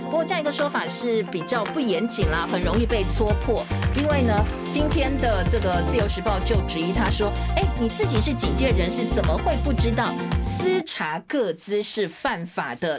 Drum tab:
CC |----------------|x---------------|----------------|----------------|
HH |----------------|xxoxxxoxxxoxxxox|xxoxxxoxxxoxxxox|xxoxxxoxxxoxxxox|
SH |----------------|xx-xxx-xxx-xxx-x|xx-xxx-xxx-xxx-x|xx-xxx-xxx-xxx-x|
CP |----x-------x---|----x-------x---|----x-------x---|----x-------x---|
SD |----------------|--------------r-|--------------r-|--------------r-|
BD |----------------|o---o---o---o---|o---o---o---o---|o---o---o---o---|

CC |----------------|
HH |xxoxxxoxxxoxxxox|
SH |xx-xxx-xxx-xxx-x|
CP |----x-------x---|
SD |--------------r-|
BD |o---o---o---o---|